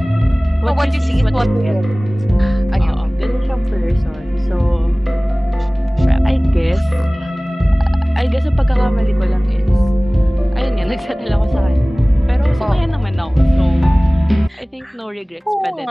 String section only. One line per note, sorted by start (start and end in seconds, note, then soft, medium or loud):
0.00 11.49 C3 medium
0.00 1.34 F3 medium
0.00 1.34 E5 medium
1.38 2.29 A#3 medium
1.38 2.29 F#4 medium
2.29 5.95 A3 medium
2.29 5.95 F4 medium
5.98 8.73 F3 medium
5.98 8.73 E5 medium
8.75 9.67 A#3 medium
8.75 9.67 F#4 medium
9.68 13.33 A3 medium
9.68 11.51 F4 medium
11.52 13.35 D3 medium
11.52 13.35 B3 medium
11.52 13.35 E4 medium
13.37 14.48 C3 medium
13.37 14.48 F3 medium
13.37 14.48 E4 medium